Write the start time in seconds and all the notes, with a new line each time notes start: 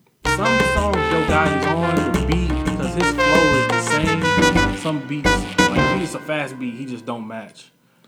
0.24 C2 D#3 D#4 A#4, high bongo, high conga, long guiro
0.42 G3 G4 C5, high bongo, high conga
0.59 high bongo, high conga, high timbale, short guiro, claves
0.76 D#2 D#4 D#5, high bongo, high conga, short guiro
0.94 G3 G4 A4, high bongo, high conga, high timbale, long guiro
1.11 A#3 A#4, high bongo, high conga, high timbale, claves
1.28 F2 G4, high bongo, low bongo, high conga, low timbale, short guiro
1.45 D#4 D#5, high conga, high timbale, short guiro
1.63 G4, high bongo, high conga, high timbale, long guiro, claves
1.80 C4 F4 C5, high bongo, high conga
1.97 D#3 D#4, high bongo, high conga, high timbale, short guiro
2.14 C2 A3 A4, high bongo, high conga, high timbale, short guiro, claves
2.31 high bongo, high conga, long guiro
2.49 D#3 D#4, high bongo, high conga, high timbale
2.65 A#1, high bongo, low bongo, high conga, high timbale, short guiro, claves
2.82 F3 F4, high conga, short guiro
3.00 D3 D4 A#4, high bongo, high conga, long guiro
3.18 F3 F4 C5, high bongo, high conga
3.35 high bongo, high conga, high timbale, short guiro, claves
3.51 A#2 D4 D5, high bongo, high conga, short guiro
3.69 F3 F4 A#4, high bongo, high conga, high timbale, long guiro
3.86 A3 A4 A#4, high bongo, high conga, high timbale, claves
4.03 G2, high bongo, low bongo, high conga, short guiro
4.07 A4
4.21 B3 B4, high conga, high timbale, short guiro
4.37 G1 G3 B3 D4, low bongo, high conga, high timbale, long guiro, claves
4.42 B4
4.55 G1 G3 B3 D4 B4, low bongo, high conga, high timbale, long guiro, claves
5.24 G1 G3 B3 D4 B4, low bongo, high conga, high timbale, long guiro, claves
5.58 G1 G3 B3 D4 B4, low bongo, high conga, high timbale, long guiro, claves
5.75 C2 C3 G3 A#3 C4 D4 D#4 C5, low bongo, low conga, low timbale, long guiro, claves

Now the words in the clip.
some songs Yo Gotti's on the beat because his flow is the same. Some beats like if he's a fast beat, he just don't match.